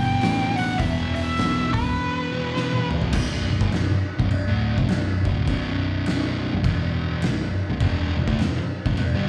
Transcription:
0.00 0.17 G1 loud
0.00 0.19 E2 medium
0.00 0.20 B2 medium
0.00 0.20 E3 medium
0.00 0.55 G5 loud
0.20 0.77 A1 medium
0.20 0.78 E2 medium
0.20 0.79 B2 medium
0.20 0.80 E3 medium
0.20 snare loud
0.20 open hi-hat medium
0.56 0.80 F#5 loud
0.56 open hi-hat medium
0.71 snare soft
0.78 1.34 E1 loud
0.78 2.31 E2 medium
0.78 2.32 B2 medium
0.78 1.13 E5 medium
0.78 kick loud
0.78 open hi-hat medium
0.84 2.31 E3 loud
1.15 1.70 E5 medium
1.15 open hi-hat medium
1.37 1.72 B1 medium
1.37 snare loud
1.37 open hi-hat medium
1.74 1.95 C#1 loud
1.74 2.87 B4 medium
1.74 kick medium
1.74 open hi-hat medium
2.32 2.54 E2 medium
2.32 2.55 B2 medium
2.32 2.54 E3 medium
2.55 3.12 E2 medium
2.55 3.13 B2 medium
2.55 3.14 E3 medium
2.55 snare medium
2.73 high tom medium
2.91 mid tom medium
3.02 floor tom medium
3.13 3.47 B0 medium
3.13 3.49 B1 loud
3.13 3.49 F#2 loud
3.13 3.50 B2 loud
3.13 kick loud
3.13 crash loud
3.13 crash medium
3.50 3.60 B0 medium
3.50 3.60 B1 medium
3.50 3.61 F#2 medium
3.61 3.72 A1 loud
3.61 3.71 A2 medium
3.61 3.72 E3 medium
3.61 kick loud
3.72 3.89 B0 medium
3.72 3.89 B1 medium
3.72 3.90 F#2 medium
3.72 snare loud
3.72 crash medium
3.90 muted distorted electric guitar stroke medium
3.90 muted picked electric bass stroke soft
4.18 4.30 B0 loud
4.18 4.30 B1 loud
4.18 4.30 F#2 loud
4.18 kick loud
4.31 4.48 B0 medium
4.31 4.47 B1 medium
4.31 4.48 F#2 medium
4.31 crash medium
4.48 4.76 D1 medium
4.48 4.76 D2 medium
4.48 4.77 A2 loud
4.48 4.77 D3 loud
4.77 4.88 F1 medium
4.77 4.88 F2 medium
4.77 4.88 C3 loud
4.77 kick loud
4.89 5.23 B0 medium
4.89 5.18 B1 medium
4.89 5.18 F#2 medium
4.89 snare loud
4.89 crash medium
5.25 5.46 D1 medium
5.25 5.47 D2 medium
5.25 5.47 A2 loud
5.25 5.47 D3 loud
5.25 kick loud
5.47 6.49 B0 loud
5.47 6.52 B1 loud
5.47 6.52 F#2 loud
5.47 6.53 B2 loud
5.47 kick loud
5.47 crash medium
6.06 snare loud
6.06 crash medium
6.53 6.64 B0 medium
6.53 6.64 B1 medium
6.53 6.64 F#2 medium
6.64 7.19 E1 loud
6.64 7.22 E2 loud
6.64 7.22 B2 loud
6.64 7.23 E3 loud
6.64 kick loud
6.64 crash medium
7.22 7.56 B0 medium
7.22 7.52 B1 medium
7.22 7.52 F#2 medium
7.22 snare loud
7.22 crash medium
7.69 7.80 B0 medium
7.69 7.80 B1 medium
7.69 7.81 F#2 medium
7.80 8.14 E1 loud
7.80 8.15 E2 loud
7.80 8.16 B2 loud
7.80 8.16 E3 loud
7.80 kick loud
7.80 crash medium
8.17 8.27 E1 medium
8.17 8.28 E2 medium
8.17 8.28 B2 medium
8.28 8.38 D2 loud
8.28 8.39 D3 medium
8.28 8.39 A3 loud
8.28 kick loud
8.39 8.56 E1 medium
8.39 8.57 E2 medium
8.39 8.58 B2 medium
8.39 snare loud
8.39 crash medium
8.57 muted picked electric bass stroke soft
8.57 muted distorted electric guitar stroke medium
8.85 8.96 E1 loud
8.85 8.96 E2 loud
8.85 8.96 B2 loud
8.85 kick loud
8.97 9.14 E1 medium
8.97 9.14 E2 medium
8.97 9.15 B2 medium
8.97 crash medium
9.14 9.29 G1 medium
9.14 9.29 G2 medium
9.14 9.29 D3 loud
9.14 9.29 G3 loud

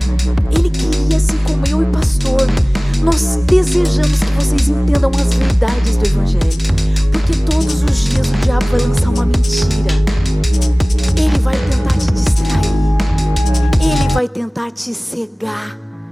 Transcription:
0.00 0.55 B1 loud
0.00 closed hi-hat medium
0.19 closed hi-hat medium
0.38 kick medium
0.56 1.64 G#1 loud
0.56 kick loud
0.56 closed hi-hat medium
0.74 closed hi-hat soft
0.79 closed hi-hat medium
0.93 closed hi-hat medium
1.11 closed hi-hat medium
1.29 snare loud
1.29 closed hi-hat medium
1.48 closed hi-hat medium
1.65 2.01 B1 medium
1.65 closed hi-hat medium
2.02 3.11 F#1 loud
2.02 kick loud
2.02 closed hi-hat medium
2.21 closed hi-hat soft
2.26 closed hi-hat medium
2.39 closed hi-hat medium
2.49 snare soft
2.57 kick loud
2.57 closed hi-hat medium
2.75 snare loud
2.75 closed hi-hat medium
2.94 closed hi-hat medium
3.12 3.47 B1 medium
3.12 closed hi-hat medium
3.49 4.57 G#1 medium
3.49 kick loud
3.49 closed hi-hat medium
3.67 closed hi-hat soft
3.72 closed hi-hat medium
3.85 closed hi-hat medium
4.03 closed hi-hat medium
4.07 closed hi-hat soft
4.10 closed hi-hat soft
4.13 closed hi-hat soft
4.16 closed hi-hat soft
4.19 snare loud
4.19 closed hi-hat soft
4.22 closed hi-hat medium
4.40 closed hi-hat medium
4.58 4.94 B1 loud
4.58 closed hi-hat medium
4.95 6.03 A#1 medium
4.95 kick loud
4.95 closed hi-hat medium
5.13 closed hi-hat soft
5.18 closed hi-hat medium
5.32 closed hi-hat medium
5.41 snare soft
5.50 kick medium
5.50 closed hi-hat medium
5.68 snare loud
5.68 closed hi-hat medium
5.86 closed hi-hat medium
6.05 6.40 F#1 loud
6.05 closed hi-hat medium
6.41 7.50 G#1 loud
6.41 14.19 D#3 medium
6.41 kick loud
6.41 closed hi-hat medium
6.51 14.19 D#4 medium
6.51 shaker medium
6.60 closed hi-hat soft
6.64 closed hi-hat medium
6.69 mid tom medium
6.78 closed hi-hat medium
6.93 13.76 G#4 medium
6.93 closed hi-hat medium
7.14 snare loud
7.14 closed hi-hat medium
7.22 14.19 G#5 medium
7.22 mid tom medium
7.33 closed hi-hat medium
7.51 7.86 B1 loud
7.51 closed hi-hat medium
7.61 shaker soft
7.69 shaker medium
7.88 8.96 F#1 loud
7.88 kick loud
7.88 closed hi-hat medium
7.97 shaker medium
8.06 closed hi-hat soft
8.11 closed hi-hat medium
8.16 mid tom medium
8.16 shaker soft
8.24 closed hi-hat medium
8.34 snare soft
8.43 kick loud
8.43 closed hi-hat medium
8.61 snare loud
8.61 closed hi-hat medium
8.71 mid tom medium
8.79 closed hi-hat medium
8.97 9.33 B1 medium
8.97 closed hi-hat medium
8.97 mid tom medium
9.16 shaker soft
9.34 10.42 G#1 medium
9.34 kick loud
9.34 closed hi-hat medium
9.44 shaker medium
9.53 closed hi-hat medium
9.57 closed hi-hat medium
9.62 mid tom medium
9.71 closed hi-hat medium
9.89 closed hi-hat medium
10.07 snare loud
10.07 closed hi-hat medium
10.17 mid tom soft
10.26 closed hi-hat medium
10.44 10.79 B1 loud
10.44 closed hi-hat medium
10.53 shaker soft
10.62 shaker medium
10.80 11.34 B1 medium
10.80 kick loud
10.80 closed hi-hat medium
10.90 shaker medium
10.98 closed hi-hat soft
11.03 closed hi-hat medium
11.08 mid tom medium
11.08 shaker soft
11.17 closed hi-hat medium
11.27 snare soft
11.29 snare soft
11.32 12.25 B1 loud
11.32 kick loud
11.32 snare soft
11.32 closed hi-hat medium
11.53 snare loud
11.53 closed hi-hat medium
11.63 mid tom soft
11.72 closed hi-hat medium
11.90 closed hi-hat medium
11.90 mid tom medium
12.00 shaker soft
12.08 kick medium
12.26 13.35 G#1 loud
12.26 kick loud
12.26 closed hi-hat medium
12.36 shaker medium
12.45 closed hi-hat soft
12.50 closed hi-hat medium
12.55 mid tom medium
12.63 closed hi-hat medium
13.00 snare loud
13.00 closed hi-hat medium
13.10 mid tom soft
13.18 closed hi-hat medium
13.36 13.72 B1 medium
13.36 closed hi-hat medium
13.46 shaker soft
13.55 shaker medium
13.65 14.19 F#4 medium
13.73 14.19 F#1 loud
13.73 kick loud
13.73 closed hi-hat medium
13.83 shaker medium
13.91 closed hi-hat soft
13.96 closed hi-hat medium
14.01 mid tom medium
14.01 shaker soft
14.10 closed hi-hat medium

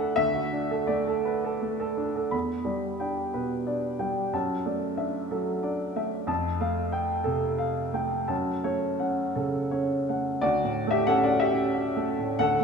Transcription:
0.00 0.13 D2 medium
0.00 0.20 A3 medium
0.00 0.20 D4 medium
0.00 0.28 A4 medium
0.00 0.20 B4 soft
0.00 0.20 D5 loud
0.00 0.16 E5 medium
0.00 0.17 F#5 medium
0.16 2.29 D2 medium
0.16 0.89 E5 medium
0.34 0.64 F#4 soft
0.53 0.82 D4 soft
0.71 1.00 A4 soft
0.87 1.18 A3 soft
0.87 1.97 D5 medium
1.07 1.37 A4 soft
1.25 1.44 B4 soft
1.44 1.73 A4 soft
1.62 1.91 A3 soft
1.80 2.09 A4 soft
1.97 2.26 D4 soft
2.16 2.33 A4 soft
2.31 4.28 E2 soft
2.31 2.86 B5 soft
2.65 3.20 G3 soft
2.65 3.20 D5 soft
3.00 3.31 D4 soft
3.00 3.54 G5 soft
3.34 3.87 B2 soft
3.34 3.86 B4 soft
3.67 3.96 D4 soft
3.67 4.19 D5 soft
3.99 4.32 G3 soft
3.99 4.32 G5 soft
4.33 6.25 F#2 soft
4.33 4.86 A5 soft
4.66 5.18 A3 soft
4.66 5.18 D5 soft
4.97 5.27 D4 soft
4.97 5.50 E5 soft
5.31 5.83 F#3 soft
5.31 5.83 A4 soft
5.63 5.92 D4 soft
5.63 6.15 D5 soft
5.96 6.28 A3 soft
5.96 6.28 E5 soft
6.27 8.25 F2 medium
6.27 6.80 A5 medium
6.60 7.13 A3 soft
6.60 7.13 F5 medium
6.92 7.46 G5 medium
7.24 7.80 C3 soft
7.24 7.80 A4 soft
7.58 8.15 F5 soft
7.93 8.29 A3 soft
7.93 8.30 G5 soft
8.28 10.37 F#2 medium
8.28 8.86 A5 soft
8.64 9.21 A3 soft
8.64 9.21 C#5 soft
8.99 9.32 C#4 soft
8.99 9.57 F#5 soft
9.36 9.93 C#3 soft
9.36 9.93 A4 soft
9.71 10.04 C#4 soft
9.71 10.28 C#5 soft
10.09 10.43 A3 soft
10.09 10.43 F#5 soft
10.41 12.36 D2 medium
10.41 10.89 F#4 medium
10.41 10.92 D5 medium
10.64 11.00 A2 soft
10.87 11.22 A3 medium
10.87 11.08 E5 medium
10.92 11.07 G4 medium
11.07 11.43 C#4 soft
11.07 11.24 A4 medium
11.07 11.24 F#5 medium
11.23 11.28 F#4 medium
11.23 11.41 D5 medium
11.30 11.65 F#4 soft
11.40 12.36 G4 medium
11.40 12.39 E5 medium
11.52 11.88 C#4 soft
11.74 12.10 F#4 soft
11.97 12.32 A3 medium
12.18 12.54 A2 soft
12.39 12.64 D2 medium
12.39 12.64 A4 medium
12.39 12.64 F#5 medium
12.60 12.64 A3 soft

